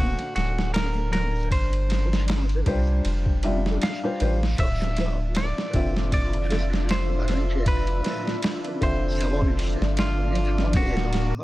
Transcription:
Already playing: D#1 D3 A#3 D4 F#4 C5 F5
0.19 ride
0.36 D1 F#4, snare, ride
0.59 snare
0.74 A#4, snare, ride
1.13 A#4, snare, ride
1.51 G1 C5, kick, ride
1.73 ride
1.90 snare, ride
2.13 snare
2.28 snare, ride
2.49 ride
2.66 C2 G3 D4 F4 C5, kick, ride
3.05 F1, ride
3.26 kick
3.43 G3 D4 F4 E5, ride
3.66 snare
3.82 F5, snare, ride
4.03 G3 D4 F4 C5
4.20 A1 G3 D4 F4 C5, ride
4.43 snare
4.58 D1 D4 F4 D5 E5, kick, ride
4.82 snare
4.97 snare, ride
5.35 D5, snare, ride
5.58 snare
5.73 F1 D3 C4 F4 E5, kick, ride
5.97 snare
6.12 D5, kick, ride
6.33 ride
6.50 snare, ride
6.73 snare
6.89 C5, snare, ride
7.28 snare, ride
7.66 B4, kick, ride
7.87 ride
8.04 snare, ride
8.27 snare
8.42 snare, ride
8.65 ride
8.81 F1 D3 C4 F4 C5 E5, kick, ride
9.21 ride
9.42 kick
9.59 ride
9.81 G1, snare
9.97 F4, snare, ride
10.35 ride
10.58 snare
10.73 D1 F#4 A#4 F5, kick, ride
10.97 snare
11.13 snare, ride

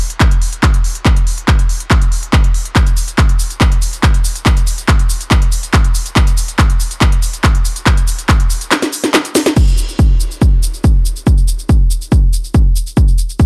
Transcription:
0.10 closed hi-hat
0.20 kick, clap, closed hi-hat
0.31 closed hi-hat
0.42 open hi-hat
0.53 closed hi-hat
0.63 kick, clap, closed hi-hat
0.74 closed hi-hat
0.84 open hi-hat
0.95 closed hi-hat
1.05 kick, clap, closed hi-hat
1.17 closed hi-hat
1.27 open hi-hat
1.38 closed hi-hat
1.48 kick, clap, closed hi-hat
1.59 closed hi-hat
1.69 open hi-hat
1.80 closed hi-hat
1.91 kick, clap, closed hi-hat
2.02 closed hi-hat
2.12 open hi-hat
2.23 closed hi-hat
2.33 kick, clap, closed hi-hat
2.44 closed hi-hat
2.54 open hi-hat
2.65 closed hi-hat
2.76 kick, clap, closed hi-hat, shaker
2.87 closed hi-hat, shaker
2.97 open hi-hat, shaker
3.08 closed hi-hat, shaker
3.18 kick, clap, closed hi-hat, shaker
3.29 closed hi-hat
3.39 open hi-hat, shaker
3.50 closed hi-hat, shaker
3.61 kick, clap, closed hi-hat, shaker
3.72 closed hi-hat
3.82 open hi-hat, shaker
3.93 closed hi-hat, shaker
4.03 kick, clap, closed hi-hat, shaker
4.14 closed hi-hat
4.25 open hi-hat, shaker
4.36 closed hi-hat, shaker
4.46 kick, clap, closed hi-hat, shaker
4.57 closed hi-hat, shaker
4.67 open hi-hat, shaker
4.78 closed hi-hat, shaker
4.88 kick, clap, closed hi-hat, shaker
4.99 closed hi-hat
5.10 open hi-hat, shaker
5.21 closed hi-hat, shaker
5.31 kick, clap, closed hi-hat, shaker
5.42 closed hi-hat
5.52 open hi-hat, shaker
5.63 closed hi-hat, shaker
5.73 kick, clap, closed hi-hat, shaker
5.84 closed hi-hat
5.95 open hi-hat, shaker
6.06 closed hi-hat, shaker
6.16 kick, clap, closed hi-hat, shaker
6.27 closed hi-hat, shaker
6.37 open hi-hat, shaker
6.48 closed hi-hat, shaker
6.59 kick, clap, closed hi-hat, shaker
6.70 closed hi-hat
6.80 open hi-hat, shaker
6.91 closed hi-hat, shaker
7.01 kick, clap, closed hi-hat, shaker
7.12 closed hi-hat
7.22 open hi-hat, shaker
7.33 closed hi-hat, shaker
7.44 kick, clap, closed hi-hat, shaker
7.55 closed hi-hat
7.65 open hi-hat, shaker
7.76 closed hi-hat, shaker
7.86 kick, clap, closed hi-hat, shaker
7.97 closed hi-hat, shaker
8.08 open hi-hat, shaker
8.19 closed hi-hat, shaker
8.29 kick, clap, closed hi-hat, shaker
8.40 closed hi-hat
8.50 open hi-hat, shaker
8.61 closed hi-hat, shaker
8.71 snare, clap, closed hi-hat, shaker
8.82 snare, closed hi-hat, shaker
8.93 open hi-hat, shaker
9.04 snare, closed hi-hat, shaker
9.14 snare, clap, closed hi-hat, shaker
9.25 closed hi-hat, shaker
9.35 snare, open hi-hat, shaker
9.46 snare, closed hi-hat, shaker
9.56 kick, crash, shaker
9.68 shaker
9.78 shaker
9.89 shaker
9.99 kick, shaker
10.20 shaker
10.31 shaker
10.42 kick, shaker
10.63 shaker
10.74 shaker
10.84 kick, shaker
11.05 shaker
11.16 shaker
11.27 kick, shaker
11.38 shaker
11.48 shaker
11.59 shaker
11.69 kick, shaker
11.91 shaker
12.02 shaker
12.12 kick, shaker
12.33 shaker
12.44 shaker
12.54 kick, shaker
12.76 shaker
12.87 shaker
12.97 kick, shaker
13.08 shaker
13.18 shaker
13.29 shaker
13.40 kick, shaker

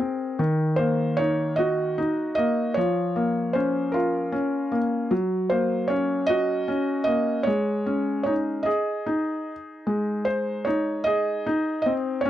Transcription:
Already playing: G#4 A#4
0.00 C4
0.39 D#3
0.76 A#3 C5
1.17 D#4 C#5
1.56 F#4 D#5
1.98 D#4
2.35 A#3 D#5
2.74 F3 C#5
3.16 A#3
3.53 C#4 C5
3.92 F4 A#4
4.32 C#4
4.72 A#3
5.11 F#3
5.50 A#3 C5
5.88 C#4 C#5
6.27 F#4 D#5
6.68 C#4
7.04 A#3 D#5
7.43 G#3 C#5
7.86 C#4
8.23 D#4 C#5
8.63 G#4 D#5
9.06 D#4
9.87 G#3
10.25 C5
10.65 D#4 C#5
11.04 G#4 D#5
11.46 D#4
11.82 D#5
11.86 C4
12.21 C#5
12.25 C#4

